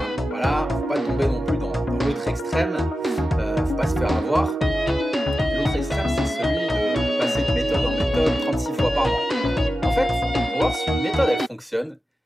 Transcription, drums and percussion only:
0.18 closed hi-hat medium
0.44 kick loud
0.44 closed hi-hat medium
0.70 closed hi-hat medium
0.96 snare loud
0.96 closed hi-hat medium
1.22 kick medium
1.22 closed hi-hat medium
1.48 kick medium
1.48 closed hi-hat medium
1.74 closed hi-hat medium
2.00 snare loud
2.00 closed hi-hat medium
2.27 closed hi-hat medium
2.53 closed hi-hat medium
2.79 closed hi-hat medium
3.04 snare loud
3.04 closed hi-hat medium
3.31 kick medium
3.31 closed hi-hat medium
3.57 kick medium
3.57 closed hi-hat medium
3.83 kick medium
3.83 closed hi-hat medium
4.09 snare loud
4.09 closed hi-hat medium
4.35 closed hi-hat medium
4.61 kick loud
4.61 closed hi-hat medium
4.87 closed hi-hat medium
5.13 snare loud
5.13 closed hi-hat medium
5.40 kick medium
5.40 closed hi-hat medium
5.66 kick medium
5.66 closed hi-hat medium
5.92 closed hi-hat medium
6.18 snare loud
6.18 closed hi-hat medium
6.44 closed hi-hat medium
6.70 closed hi-hat medium
6.96 closed hi-hat medium
7.22 snare loud
7.22 closed hi-hat medium
7.48 kick medium
7.48 closed hi-hat medium
7.74 kick medium
7.74 closed hi-hat medium
8.00 kick medium
8.00 closed hi-hat medium
8.26 snare loud
8.26 closed hi-hat medium
8.53 closed hi-hat medium
8.79 kick loud
8.79 closed hi-hat medium
9.05 closed hi-hat medium
9.30 snare loud
9.30 closed hi-hat medium
9.57 kick medium
9.57 closed hi-hat medium
9.83 kick medium
9.83 closed hi-hat medium
10.09 closed hi-hat medium
10.35 snare loud
10.35 closed hi-hat medium
10.62 closed hi-hat medium
10.87 closed hi-hat medium
11.14 closed hi-hat medium
11.39 snare loud
11.39 closed hi-hat medium

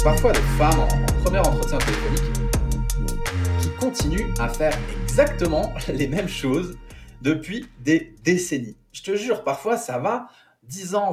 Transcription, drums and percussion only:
0.17 closed hi-hat soft
0.35 clap loud
0.35 closed hi-hat medium
0.72 closed hi-hat medium
0.90 closed hi-hat soft
1.08 kick loud
1.08 closed hi-hat medium
1.26 closed hi-hat soft
1.44 closed hi-hat medium
1.63 closed hi-hat soft
1.81 clap loud
1.81 closed hi-hat medium
1.87 clap loud
1.93 clap medium
2.17 closed hi-hat medium
2.35 closed hi-hat soft
2.53 kick loud
2.53 closed hi-hat medium
2.72 closed hi-hat soft
2.90 closed hi-hat medium
3.08 closed hi-hat soft
3.26 clap loud
3.26 closed hi-hat medium
3.45 closed hi-hat soft
3.63 closed hi-hat medium
3.81 closed hi-hat soft
4.00 kick loud
4.00 closed hi-hat medium
4.18 closed hi-hat soft
4.36 closed hi-hat medium
4.54 closed hi-hat soft
4.72 clap loud
4.72 closed hi-hat medium
5.09 closed hi-hat medium
5.27 closed hi-hat soft
5.45 kick loud
5.45 closed hi-hat medium
5.63 closed hi-hat soft
5.81 closed hi-hat medium
6.00 closed hi-hat soft
6.18 clap loud
6.18 closed hi-hat medium
6.54 closed hi-hat medium
6.72 closed hi-hat soft
6.90 kick loud
6.90 closed hi-hat medium
7.08 closed hi-hat soft
7.26 closed hi-hat medium
7.44 closed hi-hat soft
7.63 clap loud
7.63 closed hi-hat medium
7.99 closed hi-hat medium
8.17 closed hi-hat soft
8.35 kick loud
8.35 closed hi-hat medium
8.54 closed hi-hat soft
8.72 closed hi-hat medium
8.90 closed hi-hat soft
9.08 clap loud
9.08 closed hi-hat medium
9.27 closed hi-hat soft
9.44 closed hi-hat medium
9.63 closed hi-hat soft

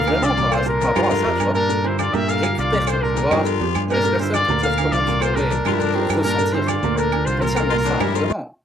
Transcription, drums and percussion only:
0.07 low agogo loud
0.07 claves medium
0.22 cowbell medium
0.22 low timbale medium
0.22 maracas medium
0.37 cowbell medium
0.37 high conga medium
0.37 low agogo medium
0.37 maracas soft
0.52 cowbell loud
0.52 high conga soft
0.52 low agogo loud
0.52 claves medium
0.52 maracas medium
0.67 high conga soft
0.81 cowbell medium
0.81 high conga loud
0.81 low agogo medium
0.81 maracas medium
0.96 cowbell medium
0.96 high conga soft
0.96 low conga medium
0.96 low agogo loud
0.96 claves medium
0.96 maracas soft
1.10 cowbell loud
1.10 high conga soft
1.10 low conga medium
1.10 low agogo medium
1.10 maracas medium
1.25 high conga soft
1.40 cowbell medium
1.40 high conga soft
1.40 low timbale medium
1.40 low agogo loud
1.40 claves medium
1.40 maracas medium
1.55 low agogo medium
1.55 maracas soft
1.69 cowbell loud
1.69 high conga soft
1.69 maracas medium
1.84 high conga soft
1.84 low agogo medium
1.99 cowbell medium
1.99 high conga loud
1.99 low agogo loud
1.99 claves medium
1.99 maracas medium
2.13 cowbell medium
2.13 maracas soft
2.28 cowbell loud
2.28 high conga soft
2.28 low agogo medium
2.28 maracas medium
2.43 low agogo loud
2.43 claves medium
2.43 maracas medium
2.58 cowbell medium
2.58 low timbale medium
2.58 maracas medium
2.73 cowbell medium
2.73 high conga medium
2.73 low agogo medium
2.73 maracas soft
2.87 cowbell loud
2.87 high conga soft
2.87 low agogo loud
2.87 claves medium
2.87 maracas medium
3.16 cowbell medium
3.16 high conga loud
3.16 high timbale medium
3.16 low agogo medium
3.16 maracas medium
3.31 cowbell medium
3.31 high conga soft
3.31 low conga medium
3.31 high timbale loud
3.31 low agogo loud
3.31 claves medium
3.31 maracas soft
3.45 cowbell loud
3.45 high conga soft
3.45 low timbale medium
3.45 low agogo medium
3.45 maracas medium
3.61 low timbale loud
3.75 cowbell medium
3.75 high conga soft
3.75 low timbale medium
3.75 low agogo loud
3.75 claves medium
3.75 maracas medium
3.90 low timbale medium
3.90 low agogo medium
3.90 maracas soft
4.04 cowbell loud
4.04 high conga soft
4.04 maracas medium
4.19 high conga soft
4.19 low agogo medium
4.33 cowbell medium
4.33 high conga loud
4.33 low agogo loud
4.33 claves medium
4.33 maracas medium
4.48 cowbell medium
4.48 maracas soft
4.63 cowbell loud
4.63 high conga soft
4.63 low agogo medium
4.63 maracas medium
4.78 low agogo loud
4.78 claves medium
4.78 maracas medium
4.92 cowbell medium
4.92 low timbale medium
4.92 maracas medium
5.07 cowbell medium
5.07 high conga medium
5.07 low agogo medium
5.07 maracas soft
5.21 cowbell loud
5.21 high conga soft
5.21 low agogo loud
5.21 claves medium
5.21 maracas medium
5.37 maracas medium
5.51 cowbell medium
5.51 high conga loud
5.51 low agogo medium
5.51 maracas medium
5.65 cowbell medium
5.65 high conga soft
5.65 low conga medium
5.65 low agogo loud
5.65 claves medium
5.65 maracas soft
5.80 cowbell loud
5.80 high conga soft
5.80 low conga medium
5.80 low agogo medium
5.80 maracas medium
6.09 cowbell medium
6.09 high conga soft
6.09 low agogo loud
6.09 claves medium
6.09 maracas medium
6.24 low agogo medium
6.24 maracas soft
6.39 cowbell loud
6.39 maracas medium
6.54 high conga soft
6.54 low agogo medium
6.68 cowbell medium
6.68 high conga loud
6.68 low agogo loud
6.68 claves medium
6.68 maracas medium
6.82 cowbell medium
6.82 high conga soft
6.82 maracas soft
6.97 cowbell loud
6.97 high conga soft
6.97 low agogo medium
6.97 maracas medium
7.12 high conga soft
7.12 low agogo loud
7.12 claves medium
7.27 cowbell medium
7.27 maracas medium
7.41 cowbell medium
7.41 high conga medium
7.41 low agogo medium
7.41 maracas soft
7.56 cowbell loud
7.56 high conga soft
7.56 low agogo loud
7.56 claves medium
7.56 maracas medium
7.71 high conga soft
7.85 cowbell medium
7.85 high conga loud
7.85 high timbale medium
7.85 low agogo medium
7.85 maracas medium
8.00 cowbell medium
8.00 high bongo loud
8.00 high conga soft
8.00 low conga medium
8.00 high timbale loud
8.00 low agogo loud
8.00 claves medium
8.00 maracas soft
8.15 cowbell loud
8.15 high bongo medium
8.15 high conga soft
8.15 low timbale medium
8.15 low agogo medium
8.15 maracas medium
8.29 low timbale medium

